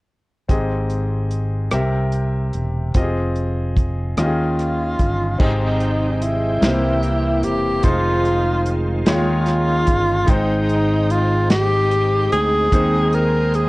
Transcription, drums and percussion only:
0.49 kick, closed hi-hat
0.90 closed hi-hat
1.31 closed hi-hat
1.71 cross-stick, closed hi-hat
2.12 closed hi-hat
2.53 closed hi-hat
2.94 kick, closed hi-hat
3.36 closed hi-hat
3.76 kick, closed hi-hat
4.17 cross-stick, closed hi-hat
4.59 cross-stick, closed hi-hat
4.99 kick, closed hi-hat
5.40 kick, crash
5.81 closed hi-hat
6.22 closed hi-hat
6.62 snare, closed hi-hat
7.03 closed hi-hat
7.43 closed hi-hat
7.83 kick, closed hi-hat
8.25 closed hi-hat
8.66 closed hi-hat
9.06 snare, closed hi-hat
9.46 snare, closed hi-hat
9.87 kick, closed hi-hat
10.28 kick, closed hi-hat
10.69 closed hi-hat
11.10 closed hi-hat
11.50 snare, closed hi-hat
11.91 closed hi-hat
12.32 closed hi-hat
12.72 kick, closed hi-hat
13.13 closed hi-hat
13.54 closed hi-hat

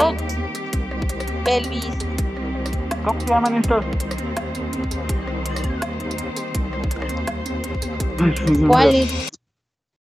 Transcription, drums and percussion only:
0.00 snare, closed hi-hat
0.18 closed hi-hat
0.29 tambourine
0.55 closed hi-hat, tambourine
0.73 kick, closed hi-hat
0.91 cross-stick
1.02 kick
1.09 closed hi-hat
1.20 cross-stick, tambourine
1.28 closed hi-hat
1.46 snare, closed hi-hat
1.64 closed hi-hat, tambourine
1.82 closed hi-hat
1.93 kick
2.00 closed hi-hat, tambourine
2.18 kick, closed hi-hat
2.37 cross-stick
2.66 cross-stick, tambourine
2.73 kick, closed hi-hat
2.91 snare, closed hi-hat
3.09 closed hi-hat
3.20 tambourine
3.27 closed hi-hat
3.46 closed hi-hat, tambourine
3.64 kick, closed hi-hat
3.82 cross-stick
3.93 kick
4.00 closed hi-hat
4.11 cross-stick, tambourine
4.18 closed hi-hat
4.37 snare, closed hi-hat
4.55 closed hi-hat, tambourine
4.73 closed hi-hat
4.84 kick
4.91 closed hi-hat, tambourine
5.09 kick, closed hi-hat
5.27 cross-stick
5.46 closed hi-hat
5.56 cross-stick, tambourine
5.64 kick, closed hi-hat
5.82 snare, closed hi-hat
6.00 closed hi-hat
6.11 tambourine
6.18 closed hi-hat
6.36 closed hi-hat, tambourine
6.55 kick, closed hi-hat
6.73 cross-stick
6.84 kick
6.91 closed hi-hat
7.02 cross-stick
7.09 closed hi-hat
7.27 snare, closed hi-hat
7.46 closed hi-hat, tambourine
7.64 closed hi-hat
7.75 kick
7.82 closed hi-hat, tambourine
8.00 kick, closed hi-hat
8.18 cross-stick, closed hi-hat
8.36 closed hi-hat
8.47 cross-stick, tambourine
8.55 kick, closed hi-hat
8.73 snare, closed hi-hat
8.91 closed hi-hat
9.02 tambourine
9.09 closed hi-hat
9.20 tambourine

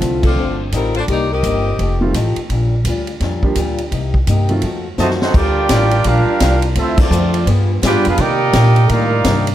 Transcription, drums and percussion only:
0.01 kick, hi-hat pedal, ride
0.23 kick, crash
0.72 kick, hi-hat pedal, ride
0.95 ride
1.08 kick, ride
1.44 kick, hi-hat pedal, ride
1.79 kick, ride
2.14 kick, hi-hat pedal, ride
2.36 ride
2.50 kick, ride
2.85 kick, hi-hat pedal, ride
3.07 ride
3.20 kick, snare, ride
3.43 kick
3.55 kick, hi-hat pedal, ride
3.78 ride
3.92 kick, ride
4.14 kick
4.27 kick, hi-hat pedal, ride
4.49 ride
4.62 kick, ride
4.98 snare, hi-hat pedal
5.10 snare
5.22 snare
5.34 kick, crash
5.69 kick, snare, hi-hat pedal, ride
5.91 ride
6.04 kick, ride
6.40 kick, snare, hi-hat pedal, ride
6.62 ride
6.75 kick, ride
6.98 kick, crash
7.12 hi-hat pedal
7.34 ride
7.47 kick, ride
7.83 kick, snare, hi-hat pedal, ride
8.05 ride
8.18 kick, ride
8.53 kick, snare, hi-hat pedal, ride
8.76 ride
8.89 kick, ride
9.24 kick, snare, hi-hat pedal, ride
9.47 ride

